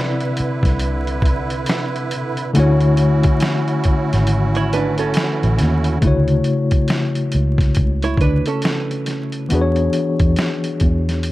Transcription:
Already playing: C3 D3 C4 E4 B4 D5
0.21 closed hi-hat
0.37 muted fingered electric bass stroke, closed hi-hat
0.63 C2, kick, snare, closed hi-hat
0.79 closed hi-hat
1.07 closed hi-hat
1.22 kick, closed hi-hat
1.50 closed hi-hat
1.66 snare, closed hi-hat
1.96 closed hi-hat
2.11 closed hi-hat
2.37 closed hi-hat
2.53 D2 D3 A3 C#4 E4 F#4, closed hi-hat
2.58 F#4 C#5
2.80 closed hi-hat
2.97 closed hi-hat
3.23 kick, closed hi-hat
3.40 snare, closed hi-hat
3.68 closed hi-hat
3.84 muted fingered electric bass stroke, kick, closed hi-hat
4.13 G#1, snare, closed hi-hat
4.27 closed hi-hat
4.55 E4 C#5, closed hi-hat
4.73 D4 B4, closed hi-hat
4.98 C#4 A4, closed hi-hat
5.14 snare, closed hi-hat
5.43 A1, closed hi-hat
5.59 D#2, snare, closed hi-hat
5.84 closed hi-hat
6.01 D2 C#3 A3 E4, kick, closed hi-hat
6.06 F#4 C#5
6.28 closed hi-hat
6.44 closed hi-hat
6.71 kick, closed hi-hat
6.88 snare, closed hi-hat
7.15 closed hi-hat
7.32 C#2, closed hi-hat
7.58 kick, snare, closed hi-hat
7.75 C#2, kick, closed hi-hat
8.02 E4 C#5, closed hi-hat
8.17 D2 B4, kick, closed hi-hat
8.22 D4
8.46 C#4 A4, closed hi-hat
8.62 snare, closed hi-hat
8.91 closed hi-hat
9.06 snare, closed hi-hat
9.32 closed hi-hat
9.49 E2 E3 B3 D4 F#4, closed hi-hat
9.54 G#4 B4
9.61 C#5
9.76 closed hi-hat
9.93 closed hi-hat
10.19 E2, kick, closed hi-hat
10.36 snare, closed hi-hat
10.64 closed hi-hat
10.80 E2, kick, closed hi-hat
11.09 snare, closed hi-hat
11.23 closed hi-hat

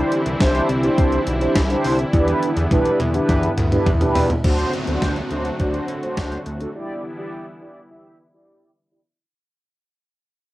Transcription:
Already playing: D3 E3 G3 C4 D4 E4 G4 C5
0.12 closed hi-hat
0.26 C2, closed hi-hat
0.40 C2 D4 E4 G4 C5, kick, snare, closed hi-hat
0.55 closed hi-hat
0.69 C2, closed hi-hat
0.83 D4 E4 G4 C5, closed hi-hat
0.98 C2, kick, closed hi-hat
1.12 closed hi-hat
1.27 B1, closed hi-hat
1.41 D4 E4 G4 C5, closed hi-hat
1.56 C2, kick, snare, closed hi-hat
1.70 D4 E4 G4 C5, closed hi-hat
1.84 C2, open hi-hat
1.99 closed hi-hat
2.13 E2 D3 B3 D4 E4 G4 B4, kick, closed hi-hat, high tom
2.28 closed hi-hat, high tom
2.43 closed hi-hat
2.57 E2, closed hi-hat
2.71 E2 D4 E4 G4 B4, kick, closed hi-hat, mid tom
2.85 closed hi-hat
3.00 E2, closed hi-hat, mid tom
3.14 D4 E4 G4 B4, closed hi-hat
3.29 E2, kick, closed hi-hat, mid tom
3.43 closed hi-hat
3.58 D2, closed hi-hat, mid tom
3.72 D4 E4 G4 B4, closed hi-hat, mid tom
3.86 E2, kick, closed hi-hat, floor tom
4.01 D4 E4 G4 B4, closed hi-hat, floor tom
4.15 E2, floor tom, open hi-hat
4.30 closed hi-hat, floor tom
4.44 D2 D3 F#3 A3 C4 D4 F#4 C5, kick, closed hi-hat, crash, downlifter
4.59 closed hi-hat
4.73 closed hi-hat
4.87 D2 D4 F#4 C5, closed hi-hat
5.02 D2, kick, snare, closed hi-hat
5.16 closed hi-hat
5.31 D2 D4 F#4 C5, closed hi-hat
5.45 closed hi-hat
5.60 D2 D4 F#4 C5, kick, closed hi-hat
5.74 closed hi-hat
5.88 D3, closed hi-hat
6.03 D4 F#4 C5, closed hi-hat
6.17 D2, kick, snare, closed hi-hat
6.32 closed hi-hat
6.46 D2, closed hi-hat
6.61 D4 F#4 A4, closed hi-hat
6.75 E3 G3 B3 E4 G4 D5
7.18 E4 G4 D5
7.61 E4 G4 D5
7.90 E4 G4 E5
8.34 E4 G4 D5
8.91 E4 G4 D5

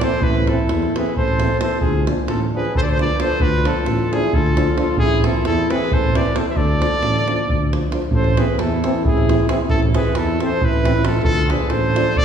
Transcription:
0.01 E3 C4 A4 C5, davul high
0.21 A1 E4 B4, davul low
0.35 davul high
0.47 E3 C4 E4 A4, davul high
0.59 davul high
0.69 E2, davul high
0.82 davul high
0.96 E3 C4 G#4 B4, davul high
1.06 davul high
1.16 A1 A4 C5, davul low
1.28 davul high
1.40 E3 C4, davul high
1.50 davul high
1.59 E3 C4 A4 C5, davul high
1.71 davul high
1.80 D2 F4 G#4, davul low
2.07 F3 D4, davul high
2.18 davul high
2.28 A1 F4 A4, davul high
2.54 F3 D4 G#4 B4
2.65 davul high
2.75 D2 A4 C5, davul low
2.82 A4 B4 D5
2.88 C5, davul high
2.99 F3 D4 B4 D5, davul high
3.10 davul high
3.19 F3 D4 A4 C5, davul high
3.39 D2 F4 B4, davul low
3.64 F3 D4 F4 A4, davul high
3.76 davul high
3.85 A1, davul high
3.99 davul high
4.11 F3 D4 E4 G#4, davul high
4.24 davul high
4.33 D2 F4 A4, davul low
4.46 davul high
4.56 F3 D4, davul high
4.67 davul high
4.76 F3 D4 F4, davul high
4.80 A4
4.97 A1 E4 G#4, davul low
5.22 E3 C4 A4, davul high
5.26 F4
5.35 davul high
5.45 E2 E4 A4, davul high
5.58 davul high
5.70 E3 C4 G#4 B4, davul high
5.81 davul high
5.91 A1 A4 C5, davul low
6.04 davul high
6.15 E3 C4 B4 D5, davul high
6.26 davul high
6.34 E3 C4 A4 C5, davul high
6.48 C5 E5
6.55 D2 A4 D5, davul low
6.69 davul high
6.79 F3 D4, davul high
6.92 davul high
7.02 A1, davul high
7.16 davul high
7.28 F3 D4, davul high
7.39 davul high
7.48 D2, davul low
7.71 F3 D4, davul high
7.82 davul high
7.92 F3 D4, davul high
8.02 davul high
8.11 A1 A4 C5, davul low
8.24 davul high
8.37 E3 C4 G#4 B4, davul high
8.49 davul high
8.58 E2 E4 A4, davul high
8.84 E3 C4, davul high
9.05 A1 E4 G#4, davul low
9.17 davul high
9.28 E3 C4, davul high
9.39 davul high
9.48 E3 C4 E4 G#4, davul high
9.60 davul high
9.68 A1 E4 A4, davul low
9.82 davul high
9.94 E3 C4 G#4 B4, davul high
10.05 davul high
10.15 E2 E4 A4, davul high
10.39 E3 C4 A4, davul high
10.43 C5
10.60 A1 E4, davul low
10.65 B4
10.73 davul high
10.83 E3 C4, davul high
10.95 davul high
11.02 E3 C4 F4, davul high
11.06 A4
11.14 davul high
11.23 D2 F4 A4, davul low
11.38 davul high
11.49 F3 D4 G#4 B4, davul high
11.60 davul high
11.68 A1 A4 C5, davul high
11.95 F3 D4, davul high
12.15 D2 A4 D5, davul low

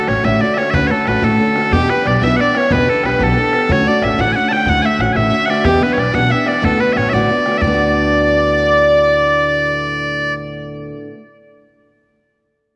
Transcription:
0.07 A1 D3 A3 C#4 F#4 C#5, bodhran
0.16 bodhran
0.23 A1 D2 A2 D3 A3 C#4 F#4 E5, bodhran
0.40 D3 A3 C#4 F#4 D5, bodhran
0.54 D3 A3 C#5 E5, bodhran
0.59 C#4 F#4
0.70 D2 A2 D3 B4 E5, bodhran
0.75 A3 C#4 F#4
0.87 D3 A3 C#4 F#4 A4 C#5, bodhran
1.06 A1 D3 A3 C#4 F#4 B4, bodhran
1.15 bodhran
1.22 A1 D2 A2 D3 A3 C#4 F#4 A4, bodhran
1.39 D3 A3 C#4 F#4, bodhran
1.55 D3 A3 C#4 F#4, bodhran
1.71 E2 B2 E3 B3 D4 G4, bodhran
1.89 E3 B3 D4 G4 B4, bodhran
2.04 B1 E3 B3 D4 G4 D5, bodhran
2.13 bodhran
2.17 D5
2.21 B1 E2 B2 E3 B3 D4 G4 E5, bodhran
2.37 E3 B3 D4 G4 D5 F#5, bodhran
2.41 D5
2.54 E3 B3 D4 G4 C#5, bodhran
2.70 E2 B2 E3 B3 D4 G4 B4, bodhran
2.87 E3 B3 D4 G4 A4, bodhran
3.03 B1 E3 B3 D4 G4 B4, bodhran
3.12 bodhran
3.19 B1 E2 B2 E3 B3 D4 G4 A4, bodhran
3.23 A4
3.36 E3 B3 D4 G4, bodhran
3.52 E3 B3 D4 G4, bodhran
3.69 D2 A2 D3 A3 C#4 F#4 C#5, bodhran
3.85 D3 A3 C#4 F#4 D5, bodhran
4.02 A1 D3 A3 C#4 F#4 E5, bodhran
4.11 bodhran
4.18 A1 D2 A2 D3 A3 C#4 F#4 F#5, bodhran
4.33 D3 A3 F#5 G#5, bodhran
4.37 C#4 F#4
4.49 D3 A3 C#4 G5 A5, bodhran
4.53 F#4 G5
4.66 D2 A2 D3 A3 C#4 F#4 F#5, bodhran
4.82 D3 A3 C#4 F#4 E5 G#5, bodhran
4.99 A1 D3 A3 C#4 F#4 F#5, bodhran
5.08 bodhran
5.13 A1 D2 A2 D3 A3 C#4 E5 G#5, bodhran
5.17 F#4
5.30 D3 A3 C#4 F#4, bodhran
5.46 D3 A3 F#5, bodhran
5.50 C#4 F#4 D5
5.64 E2 B2 E3 B3 D4 G4, bodhran
5.80 E3 B3 D4 G4 B4, bodhran
5.93 B1 E3 C#5
5.98 B3 D4 G4 D5, bodhran
6.06 bodhran
6.13 B1 E2 B2 E3 B3 D4 G4 F#5, bodhran
6.29 E3 B3 D4 G4 E5, bodhran
6.45 E3 B3 D4 G4 D5, bodhran
6.62 D2 A2 D3 A3 B3 F#4 A4, bodhran
6.78 D3 A3 B3 F#4 B4, bodhran
6.93 A1 D3 B3 C#5 E5, bodhran
6.97 A3 F#4 C#5
7.05 bodhran
7.09 A1 D2 A2 D3 D5 E5, bodhran
7.14 A3 B3 F#4 D5
7.29 D3 A3 B3 F#4, bodhran
7.45 D3 A3 B3 F#4, bodhran
7.56 D2 E5
7.61 D2 A2 D3 D5, bodhran
7.67 A3 B3
7.74 F#4

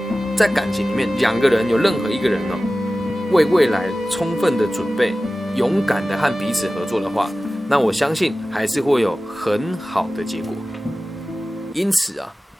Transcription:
Already playing: G3 D4 G4 C5 D5
0.10 C2
0.52 G2
0.93 D4
1.35 G3 G4
1.77 A3 D4
2.20 G3 B3
2.63 G2 A3 D4 B4
3.06 G3 A3
3.49 B3 D4
3.91 A3 A4
4.35 D4
4.78 A3
5.23 G2 G3 D5
5.67 D3
6.11 D4
6.55 A4
6.99 D4
7.44 A3
7.86 A2 A3 C4 E4 C5
8.30 A3
8.73 E4
9.15 A4
9.57 C4
10.00 A3
10.43 A2
10.85 E3
11.27 E4
11.69 A4

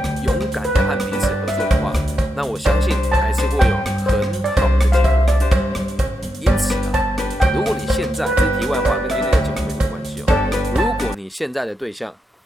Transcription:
Already playing: D4 G4 B4 G5
0.03 D2, cross-stick, closed hi-hat
0.16 closed hi-hat
0.28 C5, kick, closed hi-hat, cowbell
0.41 cross-stick
0.52 closed hi-hat
0.64 B4, closed hi-hat
0.75 G2 D4 G4 B4, kick, closed hi-hat, cowbell
1.00 cross-stick, closed hi-hat
1.11 D4 G4 B4, closed hi-hat
1.23 D5, kick, closed hi-hat, cowbell
1.48 E5, cross-stick, closed hi-hat
1.57 D4 G4 B4, closed hi-hat
1.71 D2, kick, cross-stick, closed hi-hat, cowbell
1.93 D2, cross-stick, closed hi-hat
2.08 closed hi-hat
2.18 kick, closed hi-hat, cowbell
2.43 closed hi-hat
2.56 closed hi-hat
2.65 C2 D4 G4 C5 D5, kick, closed hi-hat, cowbell
2.89 D4 G4 C5, cross-stick, closed hi-hat
3.03 closed hi-hat
3.12 A5, kick, closed hi-hat, cowbell
3.37 D4 G4 C5, cross-stick, closed hi-hat
3.51 closed hi-hat
3.59 G2 G5, kick, cross-stick, closed hi-hat, cowbell
3.84 G2, cross-stick, closed hi-hat
3.98 closed hi-hat
4.06 C5, kick, closed hi-hat, cowbell
4.22 cross-stick
4.33 closed hi-hat
4.44 D5, closed hi-hat
4.57 C2 D4 G4 C5, kick, closed hi-hat, cowbell
4.81 cross-stick, closed hi-hat
4.92 D4 G4 C5 F5, closed hi-hat
5.04 E5, kick, closed hi-hat, cowbell
5.28 D5, cross-stick, closed hi-hat
5.40 D4 G4 C5, closed hi-hat
5.51 G2, kick, cross-stick, closed hi-hat, cowbell
5.75 G2, cross-stick, closed hi-hat
5.88 closed hi-hat
5.99 A1, kick, closed hi-hat, cowbell
6.22 G1, closed hi-hat
6.35 closed hi-hat
6.46 G1 D4 G4 B4 D5, kick, closed hi-hat, cowbell
6.69 D4 G4 B4, cross-stick, closed hi-hat
6.83 closed hi-hat
6.94 A5, kick, closed hi-hat, cowbell
7.17 D4 G4 B4, cross-stick, closed hi-hat
7.30 closed hi-hat
7.40 D2 G5, kick, cross-stick, closed hi-hat, cowbell
7.66 D2, cross-stick, closed hi-hat
7.79 closed hi-hat
7.88 C5, kick, closed hi-hat, cowbell
8.03 cross-stick
8.14 closed hi-hat
8.25 B4, closed hi-hat
8.36 G1 D4 G4 B4, kick, closed hi-hat, cowbell
8.62 cross-stick, closed hi-hat
8.73 D4 G4 B4, closed hi-hat
8.85 D5, kick, closed hi-hat, cowbell
9.10 E5, cross-stick, closed hi-hat
9.21 D4 G4 B4, closed hi-hat
9.33 D2, kick, cross-stick, closed hi-hat, cowbell
9.57 D2, cross-stick, closed hi-hat
9.70 closed hi-hat
9.80 kick, closed hi-hat, cowbell
10.05 closed hi-hat
10.17 closed hi-hat
10.27 G1 D4 G4 A4 D5, kick, closed hi-hat, cowbell
10.51 D4 G4 B4, cross-stick, closed hi-hat
10.65 closed hi-hat
10.76 A5, kick, closed hi-hat, cowbell
10.99 D4 G4 B4, cross-stick, closed hi-hat

